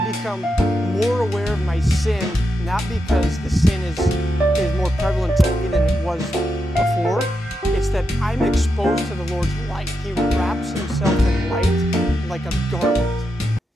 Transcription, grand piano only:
0.00 A5
0.43 F5
0.58 A#3 D4 F4 A4
3.09 A#3 D4 F4 A4
3.97 C4 F4 F#4 A4
4.40 D5
4.99 D#5
5.29 D5
5.43 C4 F4 F#4 A4 C5
5.73 D5
6.34 C4 F4 F#4 A4
6.75 F5
7.05 A4
7.16 B4 C5
7.63 G4
8.40 A#3 D4 F4 A4
8.84 A#3 D4 F4 C5
10.16 A#3 D4 F4 A4
11.05 G2 A#3 D4 F4 A#4
11.51 A#4
11.66 G4
11.93 A#3 D4 F4 A4
12.82 A#3 D4 F4 A4 D5
12.99 A#4

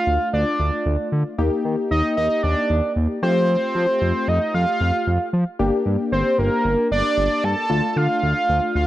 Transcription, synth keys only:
Already playing: A3 D4 F4
1.38 A#3 D#4 G4
3.23 A3 F4 G4
5.59 A#3 D4 G4
7.70 A3 D4 F4

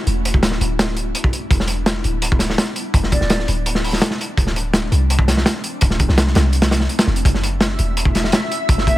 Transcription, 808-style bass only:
0.07 E1
0.34 D1
0.61 D1
1.51 E1
2.04 D1
2.94 E1
3.21 D1
3.48 D1
4.37 D1
4.92 C2
5.82 D1
6.09 C2
6.35 C2
7.07 F1
7.25 F#1
7.79 E1
8.69 F#1

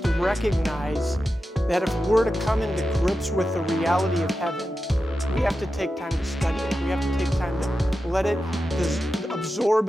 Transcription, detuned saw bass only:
0.04 A1
0.65 A1
0.95 C#2
1.86 A1
2.47 D2
2.88 C#2
3.08 D2
3.38 F#2
3.86 F#2
4.90 C#2
5.50 C#2
6.11 C#2
6.41 C#2
7.32 B1
7.73 A#1
7.93 B1
8.23 E2
8.70 D2

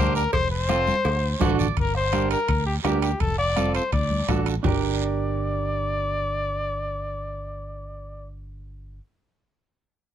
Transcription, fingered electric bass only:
Already playing: D2
0.33 F1
1.05 D2
1.41 A1
1.77 G1
2.49 D2
2.85 D2
3.21 F1
3.93 D2
4.28 A1
4.65 G1

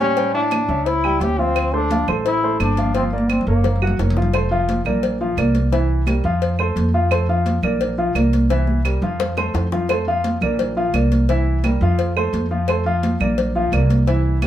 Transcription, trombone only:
0.00 C#4
0.34 D4
0.87 E4
1.21 G4
1.39 C4
1.74 D4
2.26 E4
2.61 D4
2.95 C4
3.13 A#3
3.30 C4
3.48 A#3

